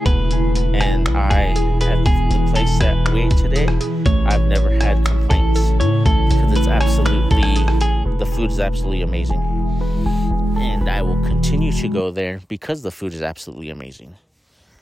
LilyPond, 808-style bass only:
\new Staff \with { instrumentName = "808-style bass" } { \clef bass \time 4/4 \key e \major \tempo 4 = 120 e,,2 b,,8 e,,4. | e,,8 e,,4 e,,4 e,,4 r8 | a,,2~ a,,8 a,,4 a,8 | a,,8 a,,2 a,,4. |
e,,2 b,,8 e,,4. | e,,8 e,,4 e,,4 e,,4 r8 | }